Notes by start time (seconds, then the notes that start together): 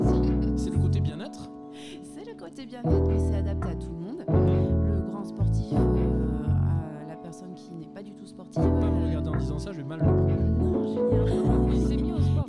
0.00 B1 D3 A3
0.06 B3 F#4
0.75 F#1
2.84 E3 B3
2.90 E1 D4 G4
3.62 B1
4.28 E3 A3
4.33 F#1 C#4 F#4
4.69 E1
5.40 A1
5.71 D3 A3
5.76 B1 B3 F#4
6.47 F#1
8.56 E3 B3
8.61 E1 D4 G4
9.33 B1
10.00 F#1 E3 A3
10.05 C#4 F#4
10.40 E1
10.60 A3 F#4
10.73 C#4 A4
10.96 B4
11.11 A1 C#4 A4
11.31 A3 F#4
11.43 B1 D3 A3
11.49 B3 F#4
12.18 F#1